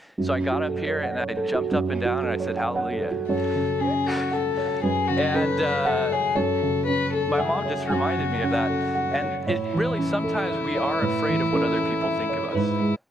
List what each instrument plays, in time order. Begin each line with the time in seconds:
0.18 felt piano F#2
0.35 felt piano C#4
0.52 felt piano F#4
0.69 felt piano A4
0.86 felt piano C#5
1.03 felt piano F#5
1.19 felt piano C#5
1.37 felt piano A4
1.54 felt piano F#4
1.71 felt piano F#2
1.88 felt piano C#4
2.05 felt piano F#4
2.23 felt piano A4
2.40 felt piano C#5
2.57 felt piano F#5
2.75 felt piano C#5 F#5
2.93 felt piano A4
3.11 felt piano F#4
3.29 felt piano F#2 C#5, violin A4
3.54 felt piano C#3
3.80 felt piano C#4, violin G#4
4.05 violin F#4, felt piano A4
4.31 violin A4, felt piano F#5
4.57 felt piano C#5
4.83 felt piano F#2 B4, violin G#4
5.07 felt piano C#3, violin F#4
5.34 felt piano C#4 A4, violin B4
5.60 felt piano A4
5.85 violin A4, felt piano F#5
6.12 violin G#4, felt piano C#5
6.35 felt piano F#2 C#5, violin A4
6.62 felt piano C#3
6.86 felt piano C#4, violin B4
7.13 violin A4, felt piano A4
7.38 violin G#4, felt piano E5 F#5
7.65 felt piano C#5
7.89 felt piano F#2 G#5, violin F#4
8.17 felt piano C#3
8.43 felt piano C#4 F#5
8.69 felt piano A4
8.95 felt piano F#5
9.21 felt piano C#5
9.47 felt piano A2 C#5, violin E4
9.73 felt piano E3
9.98 felt piano C#4
10.24 felt piano A4
10.50 felt piano E5
10.75 felt piano C#5
11.02 felt piano A2 B4
11.28 felt piano E3
11.53 felt piano C#4 A4
11.79 felt piano A4
12.02 felt piano E5
12.29 felt piano C#5
12.53 felt piano G#2 B4, violin E4
12.80 felt piano G#3